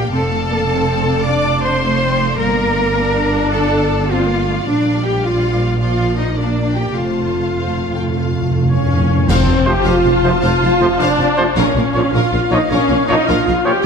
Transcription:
Already playing: double bass section A#1, viola section A#3, violin section D5 F5 G5
0.12 double bass section F1, viola section C4, cello section A4, violin section D5 A5
0.31 viola section A3
0.51 viola section A#3
0.69 viola section C4
1.25 viola section D4, cello section D5, violin section D6
1.63 cello section C5, violin section C6
1.81 viola section A3
2.03 viola section C4
2.21 viola section A3
2.38 double bass section G1, viola section A#3, cello section A#4, violin section F5 A#5
2.96 viola section D4
3.52 cello section A4, violin section A5
4.09 viola section C4, cello section F4, violin section F5
4.27 viola section A#3
4.47 viola section A3
4.66 double bass section A#1, viola section G3, cello section D4, violin section D5 F5
5.04 cello section G4, violin section G5
5.22 cello section F4, violin section D5 F5
5.79 viola section F3, cello section F4, violin section D5 F5
6.17 cello section D#4, violin section D#5
6.37 viola section A#3, cello section D4, violin section D5 F5
6.68 violin section G5
6.75 cello section G4, violin section G5
6.95 double bass section F1, timpani F2, viola section A3, cello section F4, violin section C5 F5 A5
7.03 timpani F2
7.11 timpani F2
7.20 timpani F2
7.27 timpani F2
7.35 timpani F2
7.41 timpani F2
7.49 timpani F2
7.55 timpani F2, violin section C5
7.64 timpani F2
7.72 timpani F2
7.80 timpani F2
7.87 timpani F2
7.94 timpani F2, violin section G5
8.02 timpani F2
8.09 timpani F2, violin section F5
8.17 timpani F2
8.25 timpani F2
8.32 timpani F2
8.39 timpani F2
8.48 timpani F2
8.55 timpani F2
8.63 timpani F2
8.69 timpani F2, viola section C#4, oboe C#5, flute section C#5, violin section F5
8.78 timpani F2
8.86 timpani F2
8.94 timpani F2
9.00 timpani F2
9.08 timpani F2
9.16 timpani F2
9.27 tuba F1, double bass section F1, timpani F2, cello section F2, viola section C4, oboe C5, flute section C5, violin section C5 F5 A5, concert bass drum, crash
9.47 tuba F1, double bass section F1, cello section F2, violin section C5 F5
9.65 double bass section F1, tuba F1, cello section F2, trombone section C3 F3, french horn section A3 F4, viola section G4, trumpet C5, violin section C5, oboe G5, flute section G5
9.83 tuba F1, double bass section F1, cello section F2, viola section F4, violin section C5 F5, oboe F5, flute section F5
10.03 tuba F1, double bass section F1, cello section F2, violin section C5 F5
10.23 tuba F1, double bass section F1, cello section F2, trombone section C3 F3, french horn section A3 F4, violin section C5, trumpet C5
10.41 tuba F1, double bass section F1, cello section F2, viola section F4, violin section C5 F5, oboe F5, flute section F5
10.62 tuba F1, double bass section F1, cello section F2, violin section C5 F5
10.79 tuba F1, double bass section F1, cello section F2, trombone section C3 F3, french horn section A3 F4, trumpet C5, violin section C5
10.99 tuba F1, double bass section F1, cello section F2, viola section D4, violin section C5 F5, flute section D5, oboe D5
11.17 tuba F1, double bass section F1, cello section F2, violin section C5 F5
11.37 trombone section C3 F3, french horn section A3 F4, trumpet C5
11.55 double bass section A#1, tuba A#1, cello section A#2, viola section C#4, violin section A#4 F5, oboe C#5, flute section C#5
11.75 double bass section A#1, tuba A#1, cello section A#2, violin section A#4 F5
11.94 double bass section A#1, tuba A#1, cello section A#2, trombone section A#2 F3, french horn section A#3 F4, violin section A#4 C#5, trumpet C#5
12.13 tuba A#1, double bass section A#1, cello section A#2, viola section F4, violin section A#4 F5, oboe F5, flute section F5
12.32 tuba A#1, double bass section A#1, cello section A#2, violin section A#4 F5
12.51 tuba A#1, double bass section A#1, cello section A#2, trombone section A#2 F3, french horn section A#3 F4, viola section D#4, violin section A#4 C#5, trumpet C#5, flute section D#5, oboe D#5
12.70 double bass section A#1, tuba A#1, cello section A#2, viola section C#4, violin section A#4 F5, oboe C#5, flute section C#5
12.88 tuba A#1, double bass section A#1, cello section A#2, violin section A#4 F5
13.07 double bass section A#1, tuba A#1, cello section A#2, trombone section A#2 F3, french horn section A#3 F4, viola section D#4, violin section A#4 C#5, trumpet C#5, oboe D#5, flute section D#5
13.27 tuba A#1, double bass section A#1, cello section A#2, viola section F4, violin section A#4 F5, oboe F5, flute section F5
13.46 tuba A#1, double bass section A#1, cello section A#2, violin section A#4 F5
13.65 trombone section A#2 F3, french horn section A#3 F4, viola section G4, trumpet C#5, oboe G5, flute section G5

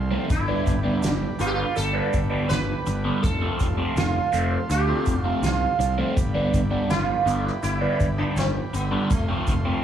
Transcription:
Already playing: fingered electric bass C2, transistor combo organ A4 C5 F5 C6
0.11 overdriven electric guitar C3 F3 A3 C4
0.30 fingered electric bass G1, sitar E4, transistor combo organ G4 B4 D5 B5, kick, closed hi-hat, shaker
0.48 overdriven electric guitar D3 G3 B3 D4
0.66 fingered electric bass G1, kick, closed hi-hat, shaker
0.84 overdriven electric guitar D3 G3 B3 D4
1.03 fingered electric bass G1, sitar D4, snare, closed hi-hat, shaker
1.39 fingered electric bass G1, overdriven electric guitar D3 G3 B3 D4, sitar F4, closed hi-hat, shaker
1.47 sitar G4
1.54 sitar F4
1.76 fingered electric bass G1, sitar A4, muted overdriven electric guitar stroke, closed hi-hat, shaker
1.94 overdriven electric guitar D3 G3 B3 D4
2.13 fingered electric bass G1, kick, closed hi-hat, shaker
2.31 overdriven electric guitar D3 G3 B3 D4
2.49 fingered electric bass G1, sitar B4, snare, closed hi-hat, shaker
2.86 fingered electric bass G1, muted overdriven electric guitar stroke, closed hi-hat, shaker
3.05 overdriven electric guitar D3 G3 B3 D4
3.22 fingered electric bass F1, sitar A4, transistor combo organ A4 C5 F5 C6, kick, closed hi-hat, shaker
3.41 overdriven electric guitar C3 F3 A3 C4
3.59 fingered electric bass F1, kick, closed hi-hat, shaker
3.78 overdriven electric guitar C3 F3 A3 C4
3.96 fingered electric bass F1, sitar F4, snare, closed hi-hat, shaker
4.33 fingered electric bass F1, overdriven electric guitar C3 F3 A3 C4, closed hi-hat, shaker
4.70 fingered electric bass D2, sitar G4, muted overdriven electric guitar stroke, closed hi-hat, shaker
4.88 overdriven electric guitar C3 F3 A3 C4
5.06 fingered electric bass F1, kick, closed hi-hat, shaker
5.22 overdriven electric guitar C3 F3 A3 C4, sitar F4
5.42 fingered electric bass C2, sitar F4, snare, closed hi-hat, shaker
5.79 fingered electric bass C2, muted overdriven electric guitar stroke, closed hi-hat, shaker
5.98 overdriven electric guitar C3 F3 A3 C4
6.17 fingered electric bass G1, transistor combo organ G4 B4 D5 B5, kick, closed hi-hat, shaker
6.35 overdriven electric guitar D3 G3 B3 D4
6.54 fingered electric bass G1, kick, closed hi-hat, shaker
6.71 overdriven electric guitar D3 G3 B3 D4
6.89 fingered electric bass G1, sitar F4, snare, closed hi-hat, shaker
7.26 fingered electric bass G1, overdriven electric guitar D3 G3 B3 D4, closed hi-hat, shaker
7.42 sitar E4
7.47 snare
7.62 fingered electric bass G1, sitar E4, muted overdriven electric guitar stroke, closed hi-hat, shaker
7.81 overdriven electric guitar D3 G3 B3 D4
8.00 fingered electric bass G1, kick, closed hi-hat, shaker
8.18 overdriven electric guitar D3 G3 B3 D4, sitar D4
8.36 fingered electric bass G1, sitar C4, snare, closed hi-hat, shaker
8.73 fingered electric bass G1, sitar B3, muted overdriven electric guitar stroke, closed hi-hat, shaker
8.91 overdriven electric guitar D3 G3 B3 D4
9.10 fingered electric bass F1, sitar A3, transistor combo organ A4 C5 F5 C6, kick, closed hi-hat, shaker
9.29 overdriven electric guitar C3 F3 A3 C4
9.47 fingered electric bass F1, kick, closed hi-hat, shaker
9.65 overdriven electric guitar C3 F3 A3 C4

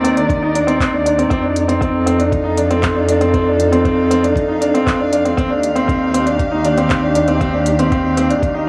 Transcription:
Already playing: double bass section D#2, string quartet D#3 D#4 A#4 D5
0.04 upright piano C4, closed hi-hat
0.17 upright piano D4, closed hi-hat
0.30 kick, closed hi-hat
0.42 upright piano D#4
0.55 upright piano D4, closed hi-hat
0.67 upright piano C4, closed hi-hat
0.80 upright piano C4, kick, clap, closed hi-hat
0.93 upright piano D4
1.06 upright piano D4, closed hi-hat
1.18 upright piano C4, closed hi-hat
1.30 double bass section F2, string quartet F3, upright piano C4, kick, closed hi-hat
1.42 upright piano D4
1.56 closed hi-hat
1.68 upright piano C4, closed hi-hat
1.81 upright piano C4, kick, closed hi-hat
1.94 string quartet A4
2.06 upright piano C4, closed hi-hat
2.19 upright piano D4, closed hi-hat
2.23 string quartet F5
2.32 kick, closed hi-hat
2.44 upright piano D#4
2.57 upright piano D4, closed hi-hat
2.71 upright piano C4, closed hi-hat
2.83 upright piano C4, kick, clap, closed hi-hat
2.96 upright piano D4
3.08 upright piano D4, closed hi-hat
3.21 upright piano C4, closed hi-hat
3.34 upright piano C4, kick, closed hi-hat
3.48 upright piano D4
3.60 closed hi-hat
3.72 upright piano C4, closed hi-hat
3.85 upright piano C4, kick, closed hi-hat
4.11 upright piano C4, closed hi-hat
4.23 upright piano D4, closed hi-hat
4.36 kick, closed hi-hat
4.48 upright piano D#4
4.61 upright piano D4, closed hi-hat
4.74 upright piano C4, closed hi-hat
4.86 upright piano C4, kick, clap, closed hi-hat
5.00 upright piano D4
5.13 upright piano D4, closed hi-hat
5.25 upright piano C4, closed hi-hat
5.37 double bass section D#2, string quartet D#3, upright piano C4, kick, closed hi-hat
5.50 upright piano D4, string quartet G4
5.63 closed hi-hat
5.76 upright piano C4, closed hi-hat
5.88 upright piano C4, kick, closed hi-hat
6.14 upright piano C4, closed hi-hat
6.26 upright piano D4, closed hi-hat
6.39 kick, closed hi-hat
6.52 upright piano D#4
6.65 upright piano D4, closed hi-hat
6.78 upright piano C4, closed hi-hat
6.90 upright piano C4, kick, clap, closed hi-hat
7.03 upright piano D4
7.15 upright piano D4, closed hi-hat
7.28 upright piano C4, closed hi-hat
7.41 upright piano C4, kick, closed hi-hat
7.54 upright piano D4
7.66 closed hi-hat
7.79 upright piano C4, closed hi-hat
7.92 upright piano C4, kick, closed hi-hat
8.17 upright piano C4, closed hi-hat
8.30 upright piano D4, closed hi-hat
8.43 kick, closed hi-hat
8.54 upright piano D#4

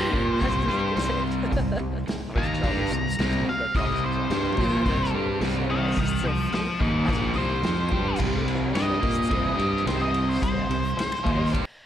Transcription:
Already playing: fingered electric bass G2, overdriven electric guitar G3 D4 G4, lead electric guitar C5
0.11 fingered electric bass A#2, overdriven electric guitar A#3 F4 A#4, kick
0.40 fingered electric bass C2, overdriven electric guitar C3 G3 C4, kick, open hi-hat
0.67 fingered electric bass G2, overdriven electric guitar G3 D4 G4
0.95 fingered electric bass C2, overdriven electric guitar C3 G3 C4, snare, open hi-hat
1.51 fingered electric bass C2, overdriven electric guitar C3 G3, kick, open hi-hat
1.80 fingered electric bass C2, overdriven electric guitar C3 G3
2.08 muted overdriven electric guitar stroke, muted fingered electric bass stroke, snare, open hi-hat
2.36 fingered electric bass D#2, overdriven electric guitar D#3 A#3 D#4, lead electric guitar A#5, kick
2.63 fingered electric bass G2, overdriven electric guitar G3 D4 G4, kick, open hi-hat
2.91 fingered electric bass C2, overdriven electric guitar C3 G3
3.19 fingered electric bass C2, overdriven electric guitar C3 G3 C4, snare, open hi-hat
3.47 lead electric guitar F5, muted overdriven electric guitar stroke, muted fingered electric bass stroke
3.75 fingered electric bass C2, overdriven electric guitar C3 G3 C4, lead electric guitar D#5, kick, open hi-hat
4.06 lead electric guitar C5
4.30 fingered electric bass G2, overdriven electric guitar G3 D4 G4, snare, open hi-hat
4.58 fingered electric bass A#2, overdriven electric guitar A#3 F4 A#4, kick
4.86 fingered electric bass C2, overdriven electric guitar C3 G3 C4, kick, open hi-hat
5.13 fingered electric bass G2, overdriven electric guitar G3 D4 G4
5.40 fingered electric bass C2, overdriven electric guitar C3 G3 C4, snare, open hi-hat
5.70 lead electric guitar D#5 G5
5.97 fingered electric bass C2, overdriven electric guitar C3 G3, lead electric guitar D#5 G5, kick, open hi-hat
6.24 fingered electric bass C2, overdriven electric guitar C3 G3, lead electric guitar C5 F5
6.52 lead electric guitar C5 F5, muted fingered electric bass stroke, muted overdriven electric guitar stroke, snare, open hi-hat
6.80 fingered electric bass D#2, overdriven electric guitar D#3 A#3 D#4, lead electric guitar C5 D#5, kick
7.08 fingered electric bass A#1, overdriven electric guitar A#2 F3 A#3, lead electric guitar C5 D#5, kick, open hi-hat
7.35 fingered electric bass C2, overdriven electric guitar C3 G3 C4, lead electric guitar C5
7.63 fingered electric bass F2, overdriven electric guitar F3 C4 F4, snare, open hi-hat
7.91 fingered electric bass G2, overdriven electric guitar G3 D4 G4, kick
8.18 fingered electric bass C2, overdriven electric guitar C3 G3 C4, kick, crash
8.48 ride
8.73 fingered electric bass G2, overdriven electric guitar G3 D4 G4, lead electric guitar D#5, snare, ride
9.01 fingered electric bass A#2, overdriven electric guitar A#3 F4 A#4, kick, ride
9.29 fingered electric bass C2, overdriven electric guitar C3 G3 C4, kick, ride
9.57 fingered electric bass G2, overdriven electric guitar G3 D4 G4, ride
9.85 fingered electric bass C2, overdriven electric guitar C3 G3 C4, lead electric guitar C5, snare, ride
10.01 lead electric guitar D#5
10.14 ride
10.29 lead electric guitar C5
10.42 fingered electric bass C2, overdriven electric guitar C3 G3, lead electric guitar C5, kick, ride
10.69 fingered electric bass C2, overdriven electric guitar C3 G3, ride
10.97 muted fingered electric bass stroke, muted overdriven electric guitar stroke, snare, ride
11.24 fingered electric bass D#2, overdriven electric guitar D#3 A#3 D#4, kick, ride
11.52 fingered electric bass G2, overdriven electric guitar G3 D4 G4, kick, ride

